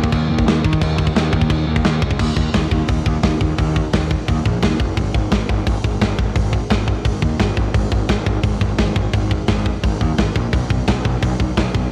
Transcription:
0.04 kick
0.12 picked electric bass D#2, kick, crash
0.30 picked electric bass D#2
0.38 kick
0.46 picked electric bass D#2, snare, crash
0.65 picked electric bass D#3, kick
0.73 kick
0.82 picked electric bass D#2, kick, crash
0.99 kick
1.07 kick
1.15 picked electric bass D#2, snare, crash
1.33 picked electric bass D#2, kick
1.42 kick
1.50 picked electric bass D#2, kick, crash
1.67 picked electric bass D#2
1.76 kick
1.84 picked electric bass D#2, snare, crash
2.02 picked electric bass C#2, kick
2.11 kick
2.19 picked electric bass D#2, kick, crash
2.36 picked electric bass D#2, kick
2.54 picked electric bass D#2, kick, snare, open hi-hat
2.71 picked electric bass D#2, kick
2.88 picked electric bass D#2, kick, open hi-hat
3.06 picked electric bass D#2, kick
3.23 picked electric bass D#2, kick, snare, open hi-hat
3.41 picked electric bass D#2, kick
3.58 picked electric bass D#2, kick, open hi-hat
3.76 kick
3.93 picked electric bass D#2, kick, snare, open hi-hat
4.11 kick
4.28 picked electric bass D#2, kick, open hi-hat
4.45 picked electric bass A#1, kick
4.63 picked electric bass D#2, kick, snare, open hi-hat
4.80 picked electric bass F#1, kick
4.97 picked electric bass G#1, kick, open hi-hat
5.14 picked electric bass G#1, kick
5.32 picked electric bass G#1, kick, snare, open hi-hat
5.49 picked electric bass G#1, kick
5.67 picked electric bass G#1, kick, open hi-hat
5.84 picked electric bass G#1, kick
6.01 picked electric bass G#1, kick, snare, open hi-hat
6.19 picked electric bass G#1, kick
6.36 picked electric bass G#1, kick, open hi-hat
6.53 kick
6.70 picked electric bass G#1, kick, snare, open hi-hat
6.88 kick
7.05 picked electric bass G#1, kick, open hi-hat
7.22 picked electric bass D#2, kick
7.39 picked electric bass G#1, kick, snare, open hi-hat
7.57 picked electric bass G#1, kick
7.74 picked electric bass G#1, kick, open hi-hat
7.92 picked electric bass G#1, kick
8.09 picked electric bass G#1, kick, snare
8.26 picked electric bass G#1, kick
8.43 picked electric bass G#1, kick, open hi-hat
8.61 picked electric bass G#1, kick
8.78 picked electric bass G#1, kick, snare, open hi-hat
8.96 picked electric bass G#1, kick
9.13 picked electric bass G#1, kick, open hi-hat
9.31 kick
9.48 picked electric bass G#1, kick, snare, open hi-hat
9.66 kick
9.84 picked electric bass G#1, kick, open hi-hat
10.01 picked electric bass D#2, kick
10.18 picked electric bass G#1, kick, snare, open hi-hat
10.36 picked electric bass A#1, kick
10.53 picked electric bass B1, kick, open hi-hat
10.70 picked electric bass B1, kick
10.88 picked electric bass B1, kick, snare, open hi-hat
11.05 picked electric bass B1, kick
11.22 picked electric bass B1, kick, open hi-hat
11.40 picked electric bass B1, kick
11.57 picked electric bass B1, kick, snare, open hi-hat
11.75 picked electric bass B1, kick

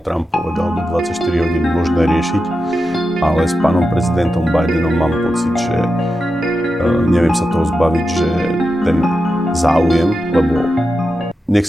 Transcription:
0.34 synth keys F3, ambient pad F3 C4 G#4, clean electric guitar G#5
0.55 synth keys G#3
0.77 clean electric guitar F5
0.99 synth keys F4
1.21 clean electric guitar F4, synth keys F5
1.42 synth keys F4
1.64 synth keys C4, clean electric guitar C4
1.86 synth keys G#3
2.08 synth keys F3, clean electric guitar G#5
2.29 synth keys G#3
2.51 clean electric guitar F5
2.73 synth keys F4
2.94 clean electric guitar F4, synth keys F5
3.16 synth keys F4
3.38 clean electric guitar C4, synth keys C4
3.60 synth keys G#3
3.82 synth keys A#2, ambient pad F3 C#4 A#4, clean electric guitar F5
4.03 synth keys F3
4.25 clean electric guitar C#5
4.47 synth keys C#4
4.68 synth keys F4, clean electric guitar A#4
4.90 synth keys C#4
5.12 synth keys A#3, clean electric guitar F4
5.34 synth keys F3
5.55 synth keys A#2, clean electric guitar F5
5.77 synth keys F3
5.99 clean electric guitar C#5
6.21 synth keys C#4
6.42 synth keys F4, clean electric guitar A#4
6.64 synth keys C#4
6.86 synth keys A#3, clean electric guitar F4
7.08 synth keys F3
7.29 synth keys F3, ambient pad C4 G#4, clean electric guitar G#5
7.51 synth keys G#3
7.73 clean electric guitar F5
7.95 synth keys F4
8.16 clean electric guitar F4, synth keys F5
8.38 synth keys F4
8.60 synth keys C4, clean electric guitar C4
8.82 synth keys G#3
9.03 synth keys F3, clean electric guitar G#5
9.25 synth keys G#3
9.47 clean electric guitar F5
9.69 synth keys F4
9.90 clean electric guitar F4, synth keys F5
10.12 synth keys F4
10.34 clean electric guitar C4, synth keys C4
10.56 synth keys G#3
10.77 synth keys A#2, ambient pad C#4 A#4, clean electric guitar F5
10.99 synth keys F3
11.21 clean electric guitar C#5

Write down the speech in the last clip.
Trump povedal, do 24 hodín možné riešiť. Ale s pánom prezidentom Bidenom mám pocit, že uh, neviem sa toho zbaviť, že ten záujem, lebo nech